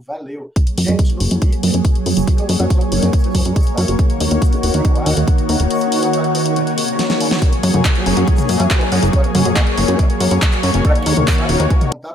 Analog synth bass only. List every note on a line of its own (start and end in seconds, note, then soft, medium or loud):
0.78 0.85 F#2 medium
0.88 0.96 F#2 medium
1.20 1.28 F#1 medium
1.31 1.39 F#2 medium
1.63 1.71 F#2 medium
1.74 1.81 F#2 medium
2.06 2.13 F#2 medium
2.17 2.24 F#1 medium
2.49 2.56 F#2 medium
2.60 2.67 F#2 medium
2.92 2.99 F#1 medium
3.03 3.10 F#2 medium
3.35 3.42 F#2 medium
3.46 3.53 F#2 medium
3.78 3.85 F#2 medium
3.88 3.96 F#1 medium
4.20 4.28 D#2 medium
4.31 4.39 D#2 medium
4.63 4.71 D#1 medium
4.74 4.81 D#2 medium
5.06 5.14 D#2 medium
5.17 5.24 D#2 medium
5.49 5.56 D#2 medium
5.60 5.67 D#1 medium
7.63 7.71 F#2 loud
7.74 7.81 F#2 medium
8.06 8.14 F#1 medium
8.17 8.24 F#2 medium
8.49 8.56 F#2 medium
8.60 8.67 F#2 medium
8.92 8.99 F#2 loud
9.03 9.10 F#1 medium
9.35 9.42 F#2 loud
9.46 9.53 F#2 medium
9.78 9.85 F#1 medium
9.88 9.96 F#2 medium
10.20 10.28 F#2 medium
10.31 10.39 F#2 medium
10.63 10.71 F#2 medium
10.74 10.81 F#1 medium
11.06 11.14 D#2 loud
11.17 11.24 D#2 medium
11.49 11.56 D#1 medium
11.60 11.67 D#2 medium